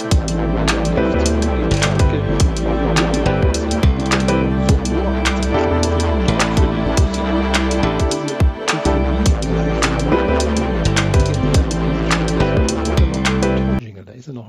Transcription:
Already playing: A3 C4 E4 A4 D5 G5
0.11 A1 G3, kick, closed hi-hat
0.28 closed hi-hat
0.68 clap, closed hi-hat
0.85 closed hi-hat
0.97 C2 C4 E4 G4 B4
1.14 D2 C4 E4 G4 B4
1.26 closed hi-hat
1.42 cross-stick, closed hi-hat
1.71 G1, closed hi-hat
1.74 closed hi-hat
1.77 closed hi-hat
1.80 clap, closed hi-hat
1.83 closed hi-hat
1.87 closed hi-hat
1.95 closed hi-hat
1.99 C4 E4 G4 B4, kick, cross-stick, closed hi-hat
2.28 G1
2.40 A1, kick, closed hi-hat
2.57 closed hi-hat
2.97 clap, closed hi-hat
3.14 closed hi-hat
3.26 G1 C4 E4 G4 B4, cross-stick
3.42 D2 C4 E4 G4 B4, kick, cross-stick
3.54 closed hi-hat
3.71 closed hi-hat
3.83 C2, kick
4.00 closed hi-hat
4.06 closed hi-hat
4.12 clap, closed hi-hat
4.20 closed hi-hat
4.28 C4 E4 G4 B4, cross-stick, closed hi-hat
4.69 C2 C3 D4 E4, kick, closed hi-hat
4.85 closed hi-hat
5.26 clap, closed hi-hat
5.43 closed hi-hat
5.54 E2 D4 E4 G4 A4
5.71 E2 D4 E4 G4 A4
5.83 closed hi-hat
6.00 cross-stick, closed hi-hat
6.28 A1, closed hi-hat
6.40 clap, closed hi-hat
6.57 D4 E4 G4 A4, kick, cross-stick, closed hi-hat
6.85 A1
6.97 C2, kick, closed hi-hat
7.14 closed hi-hat
7.55 clap, closed hi-hat
7.71 closed hi-hat
7.83 A1 D4 E4 G4 A4
8.00 D4 E4 G4 A4, kick, cross-stick, closed hi-hat
8.11 closed hi-hat
8.28 closed hi-hat
8.40 kick
8.69 clap, closed hi-hat
8.85 C2 D4 E4 G4 A4, cross-stick, closed hi-hat
9.25 A1 G3 A3 C4 E4, kick, closed hi-hat
9.42 closed hi-hat
9.83 clap, closed hi-hat
9.99 closed hi-hat
10.12 C2 C4 E4 G4 B4
10.28 D2 C4 E4 G4 B4
10.40 closed hi-hat
10.57 cross-stick, closed hi-hat
10.85 G1, closed hi-hat
10.97 clap, closed hi-hat
11.14 C4 E4 G4 B4, kick, cross-stick, closed hi-hat
11.20 closed hi-hat
11.26 closed hi-hat
11.34 closed hi-hat
11.42 G1
11.54 A1, kick, closed hi-hat
11.71 closed hi-hat
12.11 clap, closed hi-hat
12.28 closed hi-hat
12.40 G1 C4 E4 G4 B4
12.57 D2 C4 E4 G4 B4, kick, cross-stick
12.69 closed hi-hat
12.85 closed hi-hat
12.97 C2, kick
13.14 closed hi-hat
13.26 clap, closed hi-hat
13.42 C4 E4 G4 B4, cross-stick, closed hi-hat

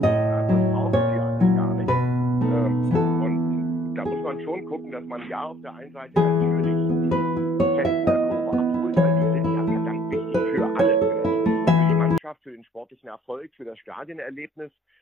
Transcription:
0.03 A2 D#5
0.48 F#3 E4
0.93 A#2 C#5
1.40 F#3 E4
1.88 B2 B4
2.41 A3 D#4
2.91 E3 B3 E4
2.95 A4
4.05 G#4
6.16 E3 G#4
6.40 B3
6.64 E4
6.89 B3
7.11 B4
7.36 E4
7.60 B3 C#5
7.85 E4 E5
8.07 B3 D#5
8.31 E4
8.52 B3
8.74 E4
8.96 E3 C#5
9.21 A4
9.44 E4
9.67 A3
10.12 A4
10.34 E4 B4
10.57 A3
10.79 E4 C#5
11.01 A4
11.24 E4
11.46 A3
11.67 E3 E5
11.89 G#4
12.10 E4

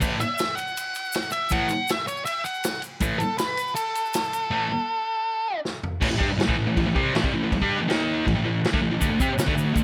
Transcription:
0.01 A2 E3 A3, kick, crash, shaker
0.20 E5, ride, shaker
0.38 snare, ride, shaker
0.55 F#5, ride, shaker
0.67 shaker
0.77 ride, shaker
0.95 ride, shaker
1.05 shaker
1.12 snare, ride, shaker
1.22 shaker
1.31 E5, ride, shaker
1.49 A2 E3 A3 F#5, kick, ride, shaker
1.69 ride, shaker
1.88 E5, snare, ride, shaker
2.07 C#5, ride, shaker
2.17 shaker
2.26 E5, ride, shaker
2.44 F#5, ride, shaker
2.54 shaker
2.64 snare, ride, shaker
2.75 shaker
2.82 ride, shaker
3.00 A2 E3 A3, kick, ride, shaker
3.19 A4, ride, shaker
3.38 B4, snare, ride, shaker
3.57 ride, shaker
3.67 shaker
3.75 A4, ride, shaker
3.95 ride, shaker
4.05 shaker
4.13 snare, ride, shaker
4.24 shaker
4.33 ride, shaker
4.51 A2 E3 A3
5.65 snare
5.84 floor tom
6.01 A2 E3, kick, crash
6.10 A2 E3
6.17 G3 D4, kick
6.28 muted distorted electric guitar stroke
6.38 muted distorted electric guitar stroke, snare, crash
6.47 A2 E3, kick
6.57 A2 E3
6.67 A2 E3
6.77 A2 E3, kick, crash
6.86 A2 E3
6.95 C3 G3 C4, kick
7.15 A2 E3, snare, crash
7.24 C3 G3, kick
7.34 A2 E3
7.44 A2 E3
7.52 muted distorted electric guitar stroke, kick, crash
7.61 G3 D4 G4, kick
7.80 A2 E3
7.88 D#3 A#3 D#4, snare, crash
8.26 A2 E3, kick, crash
8.35 A2 E3
8.45 A2 E3
8.64 snare, crash
8.72 D3 A3, kick
8.82 A2 E3
8.91 A2 E3
9.00 D3 A3, kick, crash, shaker
9.10 D3 A3
9.20 C4 G4, kick, shaker
9.29 muted distorted electric guitar stroke
9.38 muted distorted electric guitar stroke, snare, crash, shaker
9.47 D3 A3, kick
9.56 D3 A3, shaker
9.65 D3 A3
9.74 D3 A3, kick, crash, shaker

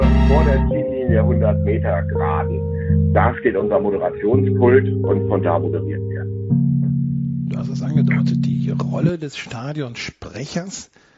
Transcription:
Already playing: C2 G3
0.00 C3 E3 G#3 A#3 G#4 E5 A#5
0.71 C5
1.07 F2 D#3 G#3
2.15 A#4
2.89 F2 D#3 G#3
3.60 G#4
4.32 G#2 G3 C4 G4
5.04 A#4
6.50 C#3 F3 A#3
7.94 C#3 F3 A#3
9.03 D#3 G3 D4

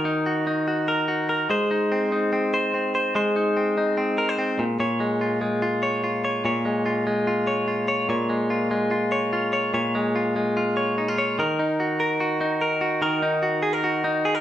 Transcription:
Already playing: D#3 F#4 A#4
0.05 D#4
0.26 F#4
0.47 D#4
0.68 F#4
0.88 A#4
1.08 F#4
1.29 A#4
1.50 G#3 C5
1.71 D#4
1.92 C4
2.12 D#4
2.33 C4
2.54 C5
2.74 C4
2.95 C5
3.15 G#3 C5
3.36 D#4
3.57 C4
3.78 D#4
3.97 C4
4.18 A#4
4.29 C5
4.38 C4
4.59 A#2
4.80 A#2 C#5
5.00 G#3
5.21 F4
5.41 G#3
5.62 F4
5.83 C#5
6.04 F4
6.25 C#5
6.45 A#2 C#5
6.65 G#3
6.86 F4
7.07 G#3
7.27 F4
7.47 C#5
7.68 F4
7.88 C#5
8.09 A#2 C#5
8.30 G#3
8.50 F4
8.71 G#3
8.91 F4
9.12 C#5
9.33 F4
9.53 C#5
9.74 A#2 C#5
9.95 G#3
10.16 F4
10.36 G#3
10.57 F4
10.77 C#5
10.98 D#4
11.08 F4
11.18 C#5
11.39 D#3 A#4
11.59 D#4
11.80 F#4
12.00 A#4
12.20 F#4
12.41 D#4
12.61 A#4
12.81 F#4
13.02 D#3 A#4
13.22 D#4
13.43 F#4
13.63 G#4
13.73 A#4
13.84 F#4
14.04 D#4
14.25 G#4
14.35 A#4

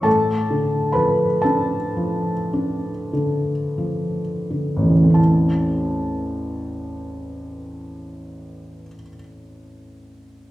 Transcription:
0.02 A2 A4 A5
0.50 D3
0.92 F3 B4 B5
1.42 D4 A4 A5
1.97 F3
2.53 D4
3.13 D3
3.78 F3
4.51 D3
4.77 A1
4.82 E2
4.90 E3
4.96 A3
5.03 C4
5.10 E4
5.14 A5

